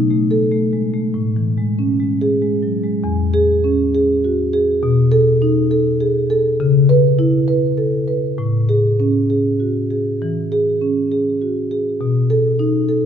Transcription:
Already playing: B2 D#4
0.10 A3
0.31 A4
0.52 A3
0.73 G#3
0.94 A3
1.14 A2
1.36 E3
1.58 G#3
1.79 C#4
2.00 G#3
2.21 G#4
2.42 G#3
2.63 F#3
2.84 G#3
3.04 E2
3.34 G#4
3.64 C#4
3.95 G#4
4.24 F#4
4.53 G#4
4.83 B2
5.12 A4
5.42 D#4
5.71 A4
6.00 G#4
6.30 A4
6.60 C#3
6.89 B4
7.19 E4
7.48 B4
7.77 A4
8.08 B4
8.38 A2
8.69 G#4
9.00 C#4
9.30 G#4
9.60 F#4
9.90 G#4
10.22 E3
10.52 G#4
10.82 C#4
11.12 G#4
11.42 F#4
11.71 G#4
12.01 B2
12.30 A4
12.59 D#4
12.89 A4

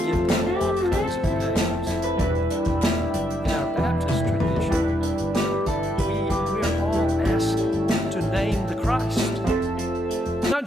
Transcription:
Already playing: F3 C4 F4 A4 C5 E5 A5 E6
0.00 A3
0.13 F1, kick, closed hi-hat
0.29 C4 F4, snare, clap, closed hi-hat
0.46 G4
0.61 F1 A3, closed hi-hat
0.76 closed hi-hat
0.92 C4 A4, kick, closed hi-hat
1.07 closed hi-hat
1.24 G1 E4, kick, closed hi-hat
1.40 closed hi-hat
1.55 F1 C4, snare, clap, closed hi-hat
1.87 F1 E4, snare, closed hi-hat
2.02 B4, closed hi-hat
2.17 E1 E3 G3 D4 E4 D5 G5 B5 E6, kick, closed hi-hat
2.22 B4
2.35 closed hi-hat
2.50 D4, closed hi-hat
2.65 E1, kick, closed hi-hat
2.82 E4, snare, clap, closed hi-hat
3.14 F#1 D4, closed hi-hat
3.30 closed hi-hat
3.45 E4, kick, snare
3.77 E1 B4, high tom
4.09 E4, clap, mid tom
4.25 mid tom
4.40 F#1 B4, floor tom
4.56 floor tom
4.69 E1 E3 G3 D4 E4 D5 B5 E6, kick, closed hi-hat
4.73 B4 G5
4.88 closed hi-hat
5.01 D4, closed hi-hat
5.18 G1, closed hi-hat
5.35 G4 B4, snare, closed hi-hat
5.66 G1 E4 A4, kick, closed hi-hat
5.83 closed hi-hat
5.97 G1 G3 B4, kick, closed hi-hat
6.14 closed hi-hat
6.30 F#1 G4 B4, kick, closed hi-hat
6.46 closed hi-hat
6.62 E1 D4 E4, snare, closed hi-hat
6.77 closed hi-hat
6.92 E1 G3 D4 E4 B4, closed hi-hat
7.09 closed hi-hat
7.23 A1 A2 G3 C#4 E4 C#5 A5, kick, closed hi-hat
7.29 A4
7.42 closed hi-hat
7.57 G3, closed hi-hat
7.73 G1, closed hi-hat
7.88 E4, snare, closed hi-hat
8.20 A1 C#4, closed hi-hat
8.36 kick, closed hi-hat
8.52 E3, kick, closed hi-hat
8.67 closed hi-hat
8.83 A1 E4, kick, closed hi-hat
8.99 closed hi-hat
9.15 G3, snare, closed hi-hat
9.44 F1 F3 C4 C5 E5, kick, closed hi-hat
9.49 A4
9.62 closed hi-hat
9.78 F3, closed hi-hat
9.95 closed hi-hat
10.09 A3, closed hi-hat
10.25 F1, closed hi-hat
10.42 F4, snare, closed hi-hat

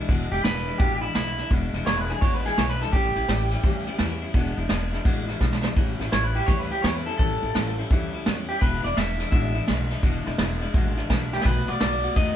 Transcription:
0.09 E1 E2 B2 E3 G#3 D4 E4, kick, ride
0.31 E1 E3 G#3 D4 E4 G4, ride
0.43 E1 E3 G#3 D4 E4 B4, snare, ride
0.67 E3 G#3 D4 E4, ride
0.78 A1 E2 B2 E3 G#3 D4 E4 G4, kick, ride
1.01 E3 G#3 D4 E4, ride
1.15 B1 E3 G#3 D4 E4, snare, ride
1.38 E3 G#3 D4 E4, snare, ride
1.51 E1 E2 B2 E3 G#3 D4 E4, kick, ride
1.73 E1 E3 G#3 D4 E4, snare, ride
1.85 E1 E3 G#3 D4 C#5, snare, ride
1.98 B4
2.09 E3 G#3 D4 E4 G#4, snare, ride
2.21 A1 E2 B2 E3 G#3 D4 E4 C#5, kick, ride
2.34 B4
2.45 E3 G#3 D4 E4 G#4, snare, ride
2.56 B1 E3 G#3 D4 E4 C#5, snare, ride
2.70 B4
2.80 E3 G#3 D4 E4 A4, snare, ride
2.92 A1 A2 E3 G3 C#4 E4 G4, kick, ride
3.15 A1 G3 C#4 E4, ride
3.28 A1 E3 G3 C#4 E4, snare, ride
3.51 G3 C#4 E4, ride
3.63 D2 A2 E3 G3 C#4 E4, kick, ride
3.87 G3 C#4 E4, snare, ride
3.99 E2 E3 G3 C#4, snare, ride
4.03 E4
4.22 G3 C#4 E4, ride
4.34 E1 E2 B2 E3 G#3 D4 E4, kick, ride
4.56 E1 G#3 D4 E4, ride
4.61 E3
4.69 E1 E3 G#3 D4, snare, ride
4.74 E4
4.92 G#3 D4 E4, snare, ride
4.96 E3
5.04 A1 E2 B2 E3 G#3 D4 E4, kick, ride
5.28 E3 G#3 D4 E4, snare, ride
5.40 B1 E3 G#3 D4 E4, kick, snare
5.52 snare
5.63 E3 G#3 D4 E4, snare
5.76 A1 A2 E3 G3 C#4 E4, kick, ride
5.99 A1 G3 C#4 E4, snare, ride
6.11 A1 E3 G3 C#4 C#5, snare, ride
6.24 B4
6.34 G3 C#4 E4 G4, ride
6.46 D2 A2 E3 G3 C#4 E4 C#5, kick, ride
6.59 B4
6.70 G3 C#4 E4 G4, ride
6.82 E2 E3 G3 C#4 C#5, snare, ride
6.94 B4
7.06 G3 C#4 E4 A4, ride
7.18 A1 A2 E3 G3 C#4 A4, kick, ride
7.22 E4
7.42 A1 G3 C#4 E4, ride
7.55 A1 E3 G3 C#4 E4, snare, ride
7.78 G3 C#4 E4, ride
7.90 D2 A2 E3 G3 C#4 E4, kick, ride
8.13 G3 C#4 E4, ride
8.26 E2 E3 G3 C#4 E4, snare, ride
8.48 G3 C#4 E4 G4, ride
8.61 E1 E2 B2 E3 G#3 D4 E4 B4, kick, ride
8.83 E1 E3 G#3 D4 E4 D5, snare, ride
8.96 E1 E3 G#3 D4 E4 E5, snare, ride
9.18 E3 G#3 D4 E4, snare, ride
9.31 A1 E2 B2 E3 G#3 D4 E4 E5, kick, ride
9.54 E3 G#3 D4 E4, ride
9.67 B1 E3 G#3 D4 E4, snare, ride
9.90 E3 G#3 D4 E4, snare, ride
10.03 E1 E2 B2 E3 G#3 D4 E4, kick, ride
10.24 E1 E3 G#3 D4 E4, snare, ride
10.38 E1 E3 G#3 D4 E4, snare, ride
10.61 E3 G#3 D4 E4, ride
10.74 A1 E2 B2 E3 G#3 D4 E4, kick, ride
10.97 E3 G#3 D4 E4, snare, ride
11.09 B1 E3 G#3 D4 E4, kick, snare, ride
11.33 E3 G#3 D4 E4 G4, snare
11.41 B1 B4, snare, ride
11.45 B2 D#3 A3 B3 F#4, kick
11.68 B1 A3 B3 F#4 D5, ride
11.80 B1 D#3 A3 B3 D5, snare, ride
11.85 F#4
12.03 B3 F#4, ride
12.07 A3
12.16 E2 B2 D#3 A3 B3 F#4 D#5, kick, ride

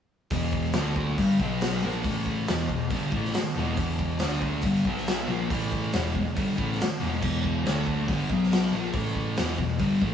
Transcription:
0.30 E1 E2 B2 E3, kick, open hi-hat
0.53 kick
0.73 D2 D3, snare, open hi-hat
0.77 A3 D4
0.96 kick
1.18 G1 G2 D3 G3, kick, open hi-hat
1.40 B1 B2 F#3 B3, kick
1.61 snare, open hi-hat
1.83 A#1 A#2 F3 A#3
2.04 A1 A2 E3 A3, kick, open hi-hat
2.26 kick
2.47 E1 E2 B2 E3, snare, open hi-hat
2.69 E1 E2 B2, kick
2.90 G1 G2 D3 G3, kick, open hi-hat
3.12 A1 A2 E3 A3, kick
3.25 snare
3.34 muted picked electric bass stroke, muted distorted electric guitar stroke, snare, open hi-hat
3.56 E1 E2 B2 E3
3.77 E1 E2 B2 E3, kick, open hi-hat
3.99 kick
4.19 D2 D3, snare, open hi-hat
4.24 A3 D4
4.42 kick
4.61 G1 G2, kick, open hi-hat
4.66 D3 G3
4.85 B1 B2 F#3 B3, kick
4.98 snare
5.07 snare, open hi-hat
5.28 A#1 A#2 F3 A#3
5.50 A1 A2 E3 A3, kick, open hi-hat
5.72 kick
5.93 E1 E2 B2 E3, snare, open hi-hat
6.15 E1 E2 B2, kick
6.36 G1 G2 D3 G3, kick, open hi-hat
6.57 A1 A2 E3 A3, kick
6.72 snare
6.79 muted distorted electric guitar stroke, muted picked electric bass stroke, snare, open hi-hat
7.00 E1 E2 B2 E3
7.22 E1 E2 B2 E3, kick, crash
7.44 kick
7.64 D2 D3 A3 D4, snare, open hi-hat
7.87 kick
8.08 G1 G2 D3 G3, kick, open hi-hat
8.30 B1 B2 F#3 B3, kick
8.43 snare
8.52 snare, open hi-hat
8.73 A#1 A#2 F3 A#3
8.93 A1 A2 E3 A3, kick, open hi-hat
9.15 kick
9.37 E1 E2 B2 E3, snare, open hi-hat
9.58 E1 E2 B2, kick
9.79 G1 G2 D3 G3, kick, open hi-hat
10.01 A1 A2 E3 A3, kick

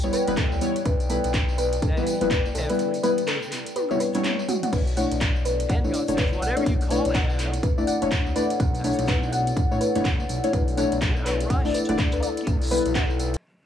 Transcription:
Already playing: D5 G5
0.03 F#1 G3 B3 E4 C#5, tambourine
0.13 B4, open hi-hat, tambourine
0.28 F#1 G3 B3 E4 B4, closed hi-hat, tambourine
0.37 A4, kick, clap, closed hi-hat, tambourine
0.52 D2, tambourine
0.61 G3 B3 E4 C#5, open hi-hat, tambourine
0.76 closed hi-hat, tambourine
0.86 B1 B4, kick, closed hi-hat, tambourine
1.00 open hi-hat, tambourine
1.10 G3 B3 E4 A4 B4, open hi-hat, tambourine
1.24 B1, closed hi-hat, tambourine
1.34 kick, clap, closed hi-hat, tambourine
1.49 tambourine
1.58 B4, open hi-hat, tambourine
1.73 closed hi-hat, tambourine
1.82 A4, kick, closed hi-hat, tambourine
1.97 A1 G3 B3 E4 B4, tambourine
2.07 open hi-hat, tambourine
2.21 F#1 G3 B3 E4 B4, closed hi-hat, tambourine
2.31 B4, kick, clap, closed hi-hat, tambourine
2.46 tambourine
2.55 B1 A4, open hi-hat, tambourine
2.70 G3 B3 E4 B4, closed hi-hat, tambourine
2.79 closed hi-hat, tambourine
2.94 open hi-hat, tambourine
3.03 G3 B3 E4 B4, open hi-hat, tambourine
3.18 closed hi-hat, tambourine
3.28 A4, clap, closed hi-hat, tambourine
3.42 tambourine
3.52 clap, open hi-hat, tambourine
3.66 closed hi-hat, tambourine
3.76 B4, closed hi-hat, high tom, tambourine
3.91 G3 B3 E4 C#5, high tom, tambourine
4.00 B4, open hi-hat, tambourine
4.15 G3 B3 E4 C#5, closed hi-hat, mid tom, tambourine
4.24 clap, closed hi-hat, mid tom, tambourine
4.39 tambourine
4.49 F#4, mid tom, open hi-hat, tambourine
4.63 F#5, closed hi-hat, mid tom, tambourine
4.73 B1 E4 B4, kick, closed hi-hat, crash, tambourine
4.87 A4, open hi-hat, tambourine
4.97 A3 D4 E4 C#5 F#5, open hi-hat, tambourine
5.12 B1, closed hi-hat, tambourine
5.21 kick, clap, closed hi-hat, tambourine
5.36 F#5, tambourine
5.45 B4, open hi-hat, tambourine
5.60 closed hi-hat, tambourine
5.69 F#5, kick, closed hi-hat, tambourine
5.84 A1 A3 D4 E4 C#5, tambourine
5.94 open hi-hat, tambourine
6.08 F#1 A3 D4 E4 C#5, closed hi-hat, tambourine
6.18 B4, kick, clap, closed hi-hat, tambourine
6.33 tambourine
6.42 B1 F#5, open hi-hat, tambourine
6.57 A3 D4 E4 C#5, closed hi-hat, tambourine
6.66 B1, kick, closed hi-hat, tambourine
6.81 open hi-hat, tambourine
6.90 A3 D4 E4 B4 C#5, open hi-hat, tambourine
7.05 B1, closed hi-hat, tambourine
7.15 F#5, kick, clap, closed hi-hat, tambourine
7.30 tambourine
7.39 clap, open hi-hat, tambourine
7.53 closed hi-hat, tambourine
7.63 B4, kick, closed hi-hat, tambourine
7.78 F#1 A3 D4 E4 D5, tambourine
7.87 F#5, open hi-hat, tambourine
8.02 F#1 A3 D4 E4 C#5, closed hi-hat, tambourine
8.11 kick, clap, closed hi-hat, tambourine
8.26 D2, tambourine
8.36 A3 D4 E4 B4 D5, open hi-hat, tambourine
8.50 closed hi-hat, tambourine
8.60 B1 F#5, kick, closed hi-hat, tambourine
8.75 open hi-hat, tambourine
8.84 A3 D4 E4 C#5, open hi-hat, tambourine
8.99 B1, closed hi-hat, tambourine
9.08 B4, kick, clap, closed hi-hat, tambourine
9.23 tambourine
9.32 F#5, open hi-hat, tambourine
9.47 closed hi-hat, tambourine
9.57 kick, closed hi-hat, tambourine
9.71 A1 A3 D4 E4 C#5, tambourine
9.81 B4, open hi-hat, tambourine
9.95 F#1 A3 D4 E4 C#5, closed hi-hat, tambourine
10.05 F#5, kick, clap, closed hi-hat, tambourine
10.20 tambourine
10.29 B1, open hi-hat, tambourine
10.44 A3 D4 E4 C#5, closed hi-hat, tambourine
10.53 B1 B4, kick, closed hi-hat, tambourine
10.68 open hi-hat, tambourine
10.77 A3 D4 E4 C#5 F#5, open hi-hat, tambourine
10.92 B1, closed hi-hat, tambourine
11.02 kick, clap, closed hi-hat, tambourine
11.17 tambourine
11.26 B4, clap, open hi-hat, tambourine
11.40 closed hi-hat, tambourine
11.50 F#5, kick, closed hi-hat, tambourine
11.65 F#1 A3 D4 E4 D5, tambourine
11.74 B4, open hi-hat, tambourine
11.89 F#1 A3 D4 E4 D5 F#5, closed hi-hat, tambourine
11.98 B5, kick, clap, closed hi-hat, tambourine
12.13 D2 B4, tambourine
12.23 D5, open hi-hat, tambourine
12.37 closed hi-hat, tambourine
12.47 B1, kick, closed hi-hat, tambourine
12.62 open hi-hat, tambourine
12.71 G3 B3 E4 B4, open hi-hat, tambourine
12.80 G5
12.86 B1, closed hi-hat, tambourine
12.95 F#5, kick, clap, closed hi-hat, tambourine
13.10 tambourine
13.19 open hi-hat, tambourine

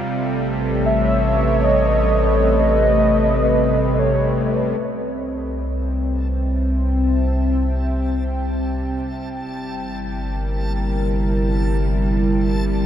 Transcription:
Already playing: C3 G3 F4
0.06 A1 A3
0.14 A4
0.44 B4
0.64 C#5
0.85 E5
1.64 D#5
2.42 D#5
3.99 C#5
4.79 C2 C3 G3 C4 A5
5.04 C5 G5
5.71 E5
9.45 G1 G3
9.55 E4
10.23 A#4

